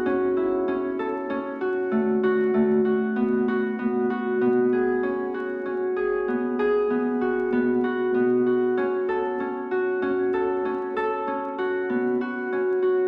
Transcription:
X:1
M:7/8
L:1/8
Q:1/4=96
K:F#m
V:1 name="Harp"
C E C A C F A, | F A, F B, F B, F | B, G C F C G B, | G B, F B, F B, F |
C A C F C A C | A C F B, F C F |]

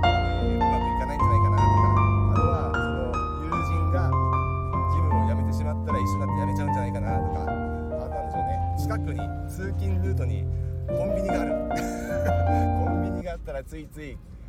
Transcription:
X:1
M:3/4
L:1/8
Q:1/4=151
K:Bb
V:1 name="Grand piano"
f3 a b2 | c'2 b c' d'2 | e'2 f'2 e'2 | d'3 c' d'2 |
c'2 a z3 | c'2 b2 a2 | g2 f2 e g | g4 f2- |
f4- f z | d e f e f2 | d f g2 f2 |]
V:2 name="Grand piano" clef=bass
[B,,,F,,]2 B,4 | G,,,2 D,,4 | E,,2 B,,4 | F,,2 C,4 |
F,,2 A,4 | G,,2 D,4 | E,,2 B,,4 | F,,2 D,4 |
F,,2 C,4 | B,,,2 [B,D]2 [F,B,D]2 | F,,2 [B,D]2 [F,B,D]2 |]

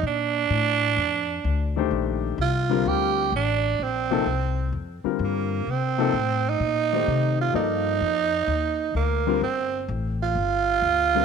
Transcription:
X:1
M:4/4
L:1/8
Q:"Swing" 1/4=128
K:Gm
V:1 name="Tenor saxophone"
D6- D z | z2 F2 G2 D2 | C4 z2 B,2 | C3 E4 F |
E6 B,2 | C2 z F4- F |]
V:2 name="Grand piano"
z6 z [E,A,DGc]- | [E,A,DGc]2 z [D,G,CFB]3 z2 | z [C,F,B,EA] z3 [D,G,CFB]3 | z [C,F,B,EA] z3 [E,A,Gcd]3 |
[F,B,EAd]3 z4 [D,G,CFB] | z6 z [D,G,CFB] |]
V:3 name="Upright bass" clef=bass
B,,2 A,,2 F,,2 D,,2 | B,,,2 C,,2 D,,2 A,,,2 | B,,,2 C,,2 F,, z G,,2 | C,2 A,,2 B,,2 C,2 |
G,,2 F,,2 E,,2 D,,2 | G,,,2 A,,,2 G,,,2 D,,2 |]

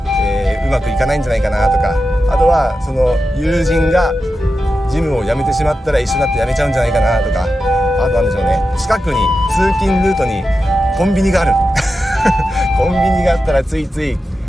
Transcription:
X:1
M:2/4
L:1/16
Q:1/4=80
K:Clyd
V:1 name="Pan flute"
g2 e2 d3 c | B6 z2 | d2 c B3 A G- | G6 z2 |
g2 e2 d3 c | B6 z2 | b2 a2 g3 e | d6 z2 |
a2 g2 e3 d |]
V:2 name="Charango"
[EGceg]2 [Eceg] [Ecg] [EGceg]2 [Eceg] [Ecg] | [GBdgb]2 [Bdgb] [Bdb] [GBdgb]2 [Bdgb] [Bdb] | [EAcea]2 [EAea] [EAa] [EAea]2 [EAea] [EAa] | [EGBeg]2 [EBeg] [EBg] [EGBeg]2 [EBeg] [EBg] |
[EGceg]2 [Eceg] [Ecg] [EGceg]2 [Eceg] [Ecg] | [GBdgb]2 [Bdgb] [Bdb] [GBdgb]2 [Bdgb] [Bdb] | [EAcea]2 [EAea] [EAa] [EAcea]2 [EAea] [EAa] | [EGBeg]2 [EBeg] [EBg] [EGBeg]2 [EBeg] [EBg] |
[EGceg]2 [Eceg] [Ecg] [EGceg]2 [Eceg] [Ecg] |]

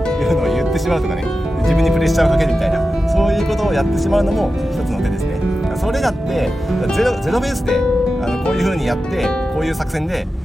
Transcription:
X:1
M:4/4
L:1/16
Q:1/4=73
K:G
V:1 name="Nylon-string guitar"
B6 c2 B4 G4 | E4 D8 z2 c2 | G4 B3 G A3 F G4 |]
V:2 name="Nylon-string guitar"
D, A, F G F G F A, E, G, E F E F E G, | D, G, B, C B, C B, G, D, F, A, B, A, B, A, F, | G,,2 B,2 C2 B,2 D,2 B,2 C2 B,2 |]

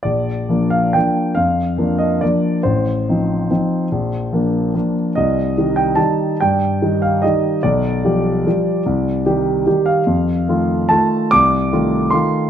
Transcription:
X:1
M:3/4
L:1/8
Q:1/4=145
K:Bb
V:1 name="Grand piano"
d3 f g2 | f3 e d2 | c6- | c4- c z |
e3 g a2 | g3 f e2 | d6- | d4- d f- |
f4 a2 | d'4 c'2 |]
V:2 name="Grand piano" clef=bass
B,,,2 [F,B,D]2 [F,B,D]2 | F,,2 [F,B,D]2 [F,B,D]2 | A,,,2 [F,CE]2 [F,CE]2 | B,,,2 [F,B,D]2 [F,B,D]2 |
C,,2 [E,G,E]2 [E,G,E]2 | G,,2 [E,G,E]2 [E,G,E]2 | =B,,,2 [F,G,G]2 [F,G,G]2 | C,,2 [E,G,G]2 [E,G,G]2 |
F,,2 [E,A,F]2 [E,A,F]2 | C,,2 [E,A,F]2 [E,A,F]2 |]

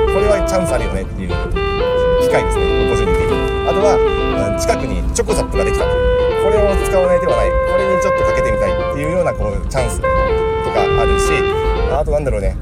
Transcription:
X:1
M:4/4
L:1/16
Q:"Swing 16ths" 1/4=120
K:Gmix
V:1 name="Alto saxophone"
G2 E4 z6 G2 B2- | B2 A2 G4 A2 G4 A2 | G2 E4 z6 G2 B2- | B2 A2 G4 c8- |
c12 z4 | c2 A4 G6 A2 B2 |]
V:2 name="Clean electric guitar"
z [FAc] [FAc] z2 [FAc] [FAd] z3 [FAc] z3 [FAc] z | z [CEB] [CEB] z2 [CEB] [CEc] z3 [CEB] z2 [CEB] [CEB] z | z [CEB] [CEB] z2 [CEB] [CEc] z3 [CEB] z3 [FAc] z | z [FAc] [FAc] z2 [FAc] [FAd] z3 [FAc] z2 [FAc] [FAc] z |
z [FAc] [FAc] z2 [FAc] [FAd] z6 z [FAc] z | z [FGc] [FGc] z2 [FGc] [FGd] z3 [FGc] z2 [FGc] [FGc] z |]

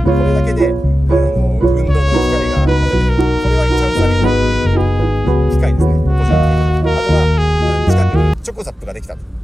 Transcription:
X:1
M:4/4
L:1/16
Q:"Swing 16ths" 1/4=115
K:Ebm
V:1 name="Trumpet"
F4 z8 z2 d2- | d4 =B3 ^A8- A | c3 B A8 z2 G2- | G4 B4 A4 G2 A2 |]
V:2 name="Ukulele"
[FAcd]4 [FAcd]4 [FAcd]4 [FAcd]4 | [^D^F^A=B]4 [DFAB]2 [DFB]2 [DFA]4 [DFAB]2 [DFB]2 | [EGAc]4 [EGAc]2 [EGc]2 [DGAc]4 [DGAc]4 | [GBef]4 [GBef]2 [GBf]6 [GBef]2 [GBf]2 |]
V:3 name="Reed electric piano"
[CFAd]16 | [=B,^F^d^a]12- [B,Fda]2 [B,F^Ad]2 | [CGAe]8 [CGAd]8 | [B,Gef]8- [B,Gef]2 [B,FGe]6 |]
V:4 name="Fingered electric bass" clef=bass
D,,3 C,,3 D,,4 C,,2 C,,2 D,,2 | =B,,,3 D,,3 B,,,4 B,,,4 ^F,,,2 | A,,,3 G,,,3 A,,,2 D,,2 D,,2 E,,2 D,,2 | E,,4- E,, z E,,6 G,,2 E,,2 |]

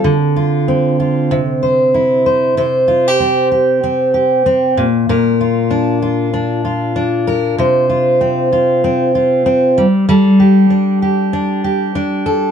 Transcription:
X:1
M:4/4
L:1/16
Q:"Swing 16ths" 1/4=96
K:Cmix
V:1 name="Steel-string acoustic guitar"
D,2 F2 C2 F2 C,2 c2 E2 c2 | [C,c]2 F G C2 G2 C2 G2 C2 B,,2 | [B,,B]2 F2 D2 F2 D2 F2 D2 B2 | [C,c]2 F2 C2 F2 C2 F2 C2 G,2 |
[G,A]2 G2 D2 G2 D2 G2 D2 A2 |]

